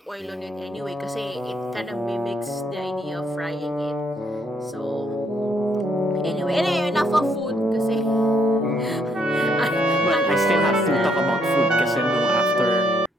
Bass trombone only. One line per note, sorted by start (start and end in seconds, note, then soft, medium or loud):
0.21 0.79 F#2 medium
0.77 1.33 C#3 medium
1.34 1.75 B2 medium
1.76 1.82 A2 medium
1.90 2.45 A#2 medium
2.46 2.74 C#3 medium
2.74 3.02 F#3 medium
3.03 3.59 D3 medium
3.60 4.15 D3 medium
4.16 4.46 A2 medium
4.44 4.72 B2 medium
4.72 5.26 A2 medium
5.28 5.55 B2 medium
5.55 5.82 B2 medium
5.83 6.39 D3 medium
6.38 6.65 C#3 medium
6.65 6.78 C#3 medium
6.93 7.28 B2 medium
7.48 7.74 A2 medium
7.76 8.04 C#3 medium
8.04 8.59 C#3 medium
8.61 9.15 B2 medium
9.16 9.46 A2 medium
9.44 9.74 B2 medium
9.72 10.00 C#3 medium
10.00 10.13 A2 medium
10.29 10.58 G2 medium
10.57 10.85 A2 medium
10.85 11.13 A#2 medium
11.13 11.41 C#3 medium
11.41 11.69 C#3 medium
11.70 11.97 A#2 medium
11.98 12.26 B2 medium
12.27 12.39 A2 medium
12.55 12.68 B2 medium
12.84 13.06 A2 medium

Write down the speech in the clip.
oil on it anyway kasi it kind of mimics the idea of frying it. So, anyway, anyway, enough of food kasi Mm. Well, Anong I still have to na? talk about food kasi nung after